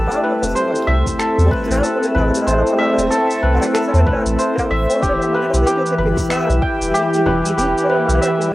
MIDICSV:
0, 0, Header, 1, 6, 480
1, 0, Start_track
1, 0, Key_signature, 0, "minor"
1, 0, Tempo, 638298
1, 1858, Time_signature, 4, 2, 24, 8
1, 6409, End_track
2, 0, Start_track
2, 0, Title_t, "Santur"
2, 0, Program_c, 0, 15
2, 0, Note_on_c, 0, 67, 78
2, 0, Note_on_c, 0, 69, 69
2, 0, Note_on_c, 0, 71, 73
2, 0, Note_on_c, 0, 76, 82
2, 0, Note_on_c, 0, 79, 103
2, 173, Note_off_c, 0, 71, 0
2, 176, Note_on_c, 0, 71, 66
2, 225, Note_off_c, 0, 76, 0
2, 293, Note_off_c, 0, 79, 0
2, 414, Note_on_c, 0, 72, 78
2, 459, Note_off_c, 0, 71, 0
2, 655, Note_on_c, 0, 76, 94
2, 892, Note_off_c, 0, 69, 0
2, 895, Note_on_c, 0, 69, 90
2, 1136, Note_on_c, 0, 71, 73
2, 1181, Note_off_c, 0, 72, 0
2, 1371, Note_off_c, 0, 69, 0
2, 1375, Note_on_c, 0, 69, 74
2, 1610, Note_off_c, 0, 71, 0
2, 1613, Note_on_c, 0, 71, 70
2, 1817, Note_off_c, 0, 67, 0
2, 1855, Note_on_c, 0, 72, 71
2, 1900, Note_off_c, 0, 71, 0
2, 2091, Note_off_c, 0, 76, 0
2, 2094, Note_on_c, 0, 76, 98
2, 2332, Note_off_c, 0, 69, 0
2, 2335, Note_on_c, 0, 69, 95
2, 2575, Note_on_c, 0, 71, 71
2, 2621, Note_off_c, 0, 72, 0
2, 2813, Note_off_c, 0, 69, 0
2, 2816, Note_on_c, 0, 69, 79
2, 3053, Note_off_c, 0, 71, 0
2, 3056, Note_on_c, 0, 71, 74
2, 3297, Note_on_c, 0, 72, 75
2, 3343, Note_off_c, 0, 71, 0
2, 3535, Note_off_c, 0, 76, 0
2, 3538, Note_on_c, 0, 76, 96
2, 3777, Note_on_c, 0, 67, 89
2, 4017, Note_on_c, 0, 71, 75
2, 4062, Note_off_c, 0, 72, 0
2, 4255, Note_off_c, 0, 67, 0
2, 4258, Note_on_c, 0, 67, 80
2, 4495, Note_off_c, 0, 71, 0
2, 4498, Note_on_c, 0, 71, 79
2, 4736, Note_off_c, 0, 76, 0
2, 4739, Note_on_c, 0, 76, 78
2, 4978, Note_on_c, 0, 79, 97
2, 5018, Note_off_c, 0, 69, 0
2, 5216, Note_off_c, 0, 67, 0
2, 5219, Note_on_c, 0, 67, 99
2, 5455, Note_off_c, 0, 71, 0
2, 5458, Note_on_c, 0, 71, 76
2, 5694, Note_off_c, 0, 67, 0
2, 5697, Note_on_c, 0, 67, 75
2, 5934, Note_off_c, 0, 71, 0
2, 5937, Note_on_c, 0, 71, 70
2, 6175, Note_off_c, 0, 76, 0
2, 6178, Note_on_c, 0, 76, 81
2, 6409, Note_off_c, 0, 67, 0
2, 6409, Note_off_c, 0, 71, 0
2, 6409, Note_off_c, 0, 76, 0
2, 6409, Note_off_c, 0, 79, 0
2, 6409, End_track
3, 0, Start_track
3, 0, Title_t, "Analog synth pad"
3, 0, Program_c, 1, 89
3, 0, Note_on_c, 1, 57, 84
3, 0, Note_on_c, 1, 64, 70
3, 0, Note_on_c, 1, 67, 88
3, 239, Note_on_c, 1, 60, 82
3, 650, Note_off_c, 1, 67, 0
3, 3777, Note_off_c, 1, 60, 0
3, 3779, Note_off_c, 1, 57, 0
3, 3780, Note_on_c, 1, 52, 90
3, 3889, Note_on_c, 1, 67, 74
3, 6409, Note_off_c, 1, 52, 0
3, 6409, Note_off_c, 1, 64, 0
3, 6409, Note_off_c, 1, 67, 0
3, 6409, End_track
4, 0, Start_track
4, 0, Title_t, "Sub bass"
4, 0, Program_c, 2, 38
4, 321, Note_on_c, 2, 28, 92
4, 402, Note_off_c, 2, 28, 0
4, 658, Note_on_c, 2, 36, 78
4, 776, Note_off_c, 2, 36, 0
4, 1040, Note_on_c, 2, 40, 104
4, 1121, Note_off_c, 2, 40, 0
4, 1280, Note_on_c, 2, 33, 98
4, 1361, Note_off_c, 2, 33, 0
4, 1618, Note_on_c, 2, 33, 96
4, 1736, Note_off_c, 2, 33, 0
4, 1858, Note_on_c, 2, 33, 98
4, 1976, Note_off_c, 2, 33, 0
4, 2240, Note_on_c, 2, 28, 91
4, 2321, Note_off_c, 2, 28, 0
4, 2579, Note_on_c, 2, 36, 78
4, 2697, Note_off_c, 2, 36, 0
4, 2961, Note_on_c, 2, 40, 99
4, 3042, Note_off_c, 2, 40, 0
4, 3201, Note_on_c, 2, 33, 91
4, 3282, Note_off_c, 2, 33, 0
4, 3539, Note_on_c, 2, 33, 98
4, 3657, Note_off_c, 2, 33, 0
4, 3780, Note_on_c, 2, 28, 98
4, 3897, Note_off_c, 2, 28, 0
4, 4163, Note_on_c, 2, 35, 96
4, 4243, Note_off_c, 2, 35, 0
4, 4500, Note_on_c, 2, 31, 78
4, 4617, Note_off_c, 2, 31, 0
4, 4883, Note_on_c, 2, 35, 112
4, 4963, Note_off_c, 2, 35, 0
4, 5122, Note_on_c, 2, 28, 94
4, 5202, Note_off_c, 2, 28, 0
4, 5460, Note_on_c, 2, 28, 99
4, 5577, Note_off_c, 2, 28, 0
4, 5700, Note_on_c, 2, 28, 100
4, 5817, Note_off_c, 2, 28, 0
4, 6080, Note_on_c, 2, 35, 93
4, 6162, Note_off_c, 2, 35, 0
4, 6409, End_track
5, 0, Start_track
5, 0, Title_t, "Frame drum"
5, 807, Note_on_c, 9, 64, 64
5, 882, Note_off_c, 9, 64, 0
5, 1623, Note_on_c, 9, 64, 77
5, 1698, Note_off_c, 9, 64, 0
5, 3064, Note_on_c, 9, 64, 91
5, 3139, Note_off_c, 9, 64, 0
5, 4639, Note_on_c, 9, 64, 79
5, 4715, Note_off_c, 9, 64, 0
5, 5462, Note_on_c, 9, 64, 99
5, 5537, Note_off_c, 9, 64, 0
5, 6409, End_track
6, 0, Start_track
6, 0, Title_t, "Drums"
6, 83, Note_on_c, 9, 82, 31
6, 158, Note_off_c, 9, 82, 0
6, 324, Note_on_c, 9, 82, 64
6, 399, Note_off_c, 9, 82, 0
6, 422, Note_on_c, 9, 82, 49
6, 497, Note_off_c, 9, 82, 0
6, 565, Note_on_c, 9, 82, 32
6, 640, Note_off_c, 9, 82, 0
6, 800, Note_on_c, 9, 36, 59
6, 804, Note_on_c, 9, 82, 65
6, 875, Note_off_c, 9, 36, 0
6, 879, Note_off_c, 9, 82, 0
6, 899, Note_on_c, 9, 26, 71
6, 902, Note_on_c, 9, 82, 53
6, 974, Note_off_c, 9, 26, 0
6, 977, Note_off_c, 9, 82, 0
6, 1045, Note_on_c, 9, 82, 30
6, 1120, Note_off_c, 9, 82, 0
6, 1138, Note_on_c, 9, 36, 100
6, 1213, Note_off_c, 9, 36, 0
6, 1286, Note_on_c, 9, 82, 58
6, 1361, Note_off_c, 9, 82, 0
6, 1381, Note_on_c, 9, 82, 49
6, 1456, Note_off_c, 9, 82, 0
6, 1525, Note_on_c, 9, 82, 30
6, 1600, Note_off_c, 9, 82, 0
6, 1765, Note_on_c, 9, 82, 66
6, 1840, Note_off_c, 9, 82, 0
6, 1862, Note_on_c, 9, 82, 51
6, 1938, Note_off_c, 9, 82, 0
6, 2005, Note_on_c, 9, 82, 32
6, 2080, Note_off_c, 9, 82, 0
6, 2246, Note_on_c, 9, 82, 67
6, 2321, Note_off_c, 9, 82, 0
6, 2343, Note_on_c, 9, 82, 52
6, 2418, Note_off_c, 9, 82, 0
6, 2484, Note_on_c, 9, 82, 33
6, 2560, Note_off_c, 9, 82, 0
6, 2725, Note_on_c, 9, 82, 66
6, 2800, Note_off_c, 9, 82, 0
6, 2818, Note_on_c, 9, 26, 73
6, 2822, Note_on_c, 9, 82, 53
6, 2893, Note_off_c, 9, 26, 0
6, 2897, Note_off_c, 9, 82, 0
6, 2964, Note_on_c, 9, 82, 31
6, 3040, Note_off_c, 9, 82, 0
6, 3059, Note_on_c, 9, 36, 96
6, 3134, Note_off_c, 9, 36, 0
6, 3204, Note_on_c, 9, 82, 66
6, 3279, Note_off_c, 9, 82, 0
6, 3302, Note_on_c, 9, 82, 51
6, 3377, Note_off_c, 9, 82, 0
6, 3441, Note_on_c, 9, 36, 57
6, 3444, Note_on_c, 9, 82, 33
6, 3517, Note_off_c, 9, 36, 0
6, 3520, Note_off_c, 9, 82, 0
6, 3685, Note_on_c, 9, 82, 67
6, 3760, Note_off_c, 9, 82, 0
6, 3779, Note_on_c, 9, 36, 114
6, 3782, Note_on_c, 9, 82, 54
6, 3855, Note_off_c, 9, 36, 0
6, 3858, Note_off_c, 9, 82, 0
6, 3923, Note_on_c, 9, 82, 33
6, 3998, Note_off_c, 9, 82, 0
6, 4165, Note_on_c, 9, 82, 68
6, 4240, Note_off_c, 9, 82, 0
6, 4263, Note_on_c, 9, 82, 53
6, 4339, Note_off_c, 9, 82, 0
6, 4405, Note_on_c, 9, 82, 35
6, 4481, Note_off_c, 9, 82, 0
6, 4642, Note_on_c, 9, 36, 64
6, 4646, Note_on_c, 9, 82, 63
6, 4717, Note_off_c, 9, 36, 0
6, 4721, Note_off_c, 9, 82, 0
6, 4740, Note_on_c, 9, 26, 78
6, 4743, Note_on_c, 9, 82, 53
6, 4815, Note_off_c, 9, 26, 0
6, 4819, Note_off_c, 9, 82, 0
6, 4886, Note_on_c, 9, 82, 33
6, 4962, Note_off_c, 9, 82, 0
6, 4980, Note_on_c, 9, 36, 101
6, 5055, Note_off_c, 9, 36, 0
6, 5126, Note_on_c, 9, 82, 64
6, 5201, Note_off_c, 9, 82, 0
6, 5225, Note_on_c, 9, 82, 55
6, 5300, Note_off_c, 9, 82, 0
6, 5365, Note_on_c, 9, 82, 35
6, 5440, Note_off_c, 9, 82, 0
6, 5606, Note_on_c, 9, 82, 66
6, 5682, Note_off_c, 9, 82, 0
6, 5705, Note_on_c, 9, 82, 53
6, 5780, Note_off_c, 9, 82, 0
6, 5848, Note_on_c, 9, 82, 34
6, 5923, Note_off_c, 9, 82, 0
6, 6087, Note_on_c, 9, 82, 61
6, 6162, Note_off_c, 9, 82, 0
6, 6185, Note_on_c, 9, 82, 53
6, 6260, Note_off_c, 9, 82, 0
6, 6325, Note_on_c, 9, 82, 34
6, 6400, Note_off_c, 9, 82, 0
6, 6409, End_track
0, 0, End_of_file